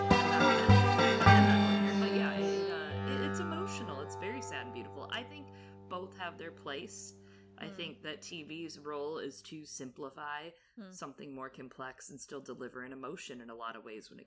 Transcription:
Already playing: G2 D3 G3 G4
0.10 A#3, tabla ke
0.26 G4
0.39 A3, tabla te
0.55 D3
0.69 A#3, tabla tin, tabla ge
0.84 G4
0.97 A3, tabla te
1.08 G3
1.20 A3
1.26 D3 G3, tabla na, tabla ge
1.80 G3
2.36 G3
2.89 G2

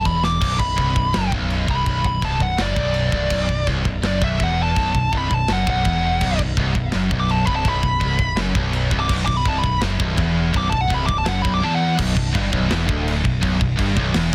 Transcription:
0.05 E1 E2 B5, kick, china
0.23 D6, snare
0.41 B0 B1, kick, crash, china
0.60 B0 B1 B5, kick
0.78 C1 C2, kick, china
0.96 B0 B1, kick
1.13 F#1 F#2, snare, china
1.30 B0 B1, kick
1.50 china
1.67 C1 C2, kick
1.71 B5
1.85 B0 B1, kick, china
2.02 B0 B1 B5, kick
2.22 C1 C2 A5, kick, china
2.40 B0 B1 F#5, kick
2.58 F#1 F#2 D5, snare, china
2.76 B0 B1, kick
2.94 china
3.12 C1 C2, kick
3.30 B0 B1, kick, crash, china
3.49 B0 B1, kick
3.67 C1 C2, kick, china
3.84 B0 B1, kick
4.02 F#1 F#2 D5, snare, china
4.22 B0 B1 E5, kick
4.39 E1 E2, kick, china
4.44 F#5
4.63 A5
4.75 B0 B1, kick, china
4.94 B0 B1, kick
5.12 C1 C2, kick, china
5.18 B5
5.30 B0 B1 A5, kick
5.48 F#1 F#2, snare, china
5.53 F#5
5.67 B0 B1 F#5, kick
5.85 E1 E2, kick, china
6.21 B0 B1, kick, crash, china
6.39 B0 B1, kick
6.57 C1 C2, kick, china
6.75 B0 B1, kick
6.92 F#1 F#2, snare, china
7.11 B0 B1, kick
7.20 D6
7.29 A5, china
7.45 C1 C2 B5, kick
7.56 A5
7.65 B0 B1 B5, kick, china
7.83 B0 B1, kick
8.01 C1 C2, kick, china
8.19 B0 B1, kick
8.37 F#1 F#2, snare, china
8.55 B0 B1, kick
8.73 china
8.91 C1 C2, kick
9.00 D6
9.09 B0 B1, kick, china, crash
9.26 B0 B1 D6, kick
9.37 B5
9.45 C1 C2 A5, kick, china
9.58 B5
9.63 B0 B1, kick
9.82 F#1 F#2, snare, china
9.99 B0 B1, kick
10.16 E1 E2, kick, china
10.52 B0 B1, kick, china
10.57 D6
10.70 B0 B1 A5, kick
10.81 F#5
10.88 C1 C2, kick, china
10.94 B5
11.06 B0 B1 D6, kick
11.18 A5
11.26 F#1 F#2 F#5, snare, china
11.42 B0 B1 B5, kick
11.54 D6
11.63 E2 A5
11.75 F#5
11.99 B0 B1, kick, crash
12.16 B0 B1, kick
12.34 G1 G2, kick, crash
12.53 B0 B1, kick
12.70 E1 E2, snare, crash
12.87 D1 D2, kick
13.08 crash
13.23 B0 B1, kick
13.40 B0 B1, kick, crash
13.59 B0 B1, kick
13.77 G1 G2, kick, crash
13.94 B0 B1, kick
14.13 E1 E2, snare, crash

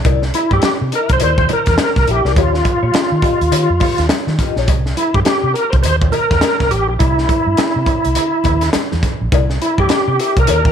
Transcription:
0.05 C2 E4 A#4 D5, kick, closed hi-hat, cowbell, muted conga
0.22 muted clean electric guitar stroke, snare
0.34 E4, muted clean electric guitar stroke, closed hi-hat, muted conga
0.51 G2 E4 G4 A#4 D5, kick
0.62 G4, muted fingered electric bass stroke, snare, closed hi-hat, cowbell, high conga
0.81 C3, muted clean electric guitar stroke
0.92 E4 A#4 E5, closed hi-hat
1.09 C2 C5, muted clean electric guitar stroke, kick, closed hi-hat
1.20 D#2 E4 A#4 C5 D5, closed hi-hat, cowbell, low conga
1.38 kick
1.49 E4 A#4 D5, closed hi-hat, cowbell, muted conga, low conga
1.53 A#4
1.66 E2, muted clean electric guitar stroke, kick, snare, closed hi-hat
1.78 muted clean electric guitar stroke, snare, closed hi-hat, cowbell, high conga
1.96 C2, muted clean electric guitar stroke, kick, snare, high conga
2.08 A#1 E4 G4 A#4 E5, closed hi-hat
2.25 C2 E4 G4 A#4 D5, snare
2.36 D#2 F4 G4 C#5, kick, closed hi-hat, cowbell, muted conga
2.54 muted clean electric guitar stroke, snare
2.65 muted clean electric guitar stroke, kick, closed hi-hat, cowbell, muted conga
2.83 A#2 F4 G4 C#5
2.94 muted fingered electric bass stroke, snare, closed hi-hat, cowbell, high conga
3.11 D#3, muted clean electric guitar stroke
3.22 F4 G4 D#5, kick, closed hi-hat
3.41 D#2, closed hi-hat
3.52 D#3 F4 G4 C#5, closed hi-hat, cowbell, low conga
3.69 F2, muted clean electric guitar stroke
3.80 F4 G4 C#5, kick, open hi-hat, cowbell, muted conga, low conga
3.98 D#2, snare, closed hi-hat
4.09 muted clean electric guitar stroke, snare, closed hi-hat, cowbell, high conga
4.27 D#3, muted clean electric guitar stroke, snare, high conga
4.39 F4 G4 D#5, kick, snare, closed hi-hat
4.56 A#1 F4 G4 C#5, snare
4.68 C2, kick, closed hi-hat, cowbell, muted conga
4.86 snare
4.97 E4, closed hi-hat, muted conga
5.14 G2 G4, kick
5.25 G4, muted fingered electric bass stroke, snare, closed hi-hat, cowbell, high conga
5.43 C3
5.54 A#4, closed hi-hat
5.70 C2 C5, kick, closed hi-hat
5.83 D#2 C5, closed hi-hat, cowbell, low conga
6.02 kick
6.12 A#4, closed hi-hat, cowbell, muted conga, low conga
6.31 E2, kick, snare
6.41 snare, closed hi-hat, cowbell, high conga
6.60 C2, kick, snare, high conga
6.71 A1 G4, closed hi-hat
6.89 A#1 G4
6.99 C2 E4, kick, closed hi-hat, cowbell, muted conga
7.18 snare
7.29 kick, closed hi-hat, muted conga
7.46 G2
7.57 muted fingered electric bass stroke, snare, closed hi-hat, cowbell, high conga
7.76 C3
7.86 kick, closed hi-hat
8.05 C2, closed hi-hat
8.15 closed hi-hat, cowbell, low conga
8.44 D#2, kick, closed hi-hat, cowbell, muted conga, low conga
8.61 snare, closed hi-hat
8.73 muted fingered electric bass stroke, snare, closed hi-hat, cowbell, high conga
8.92 E2, snare, high conga
9.03 kick, snare, closed hi-hat
9.21 A#1
9.32 C2 E4 A#4 D5, kick, closed hi-hat, cowbell, muted conga
9.50 muted clean electric guitar stroke, snare
9.60 E4, muted clean electric guitar stroke, closed hi-hat, muted conga
9.78 G2 E4 G4 A#4 D5, kick
9.89 muted fingered electric bass stroke, snare, closed hi-hat, cowbell, high conga
10.08 C3, muted clean electric guitar stroke
10.19 E4 G4 A#4 E5, closed hi-hat
10.36 C2 A#4, muted clean electric guitar stroke, kick, closed hi-hat
10.47 D#2 E4 A#4 D5, closed hi-hat, cowbell, low conga
10.65 muted clean electric guitar stroke, kick

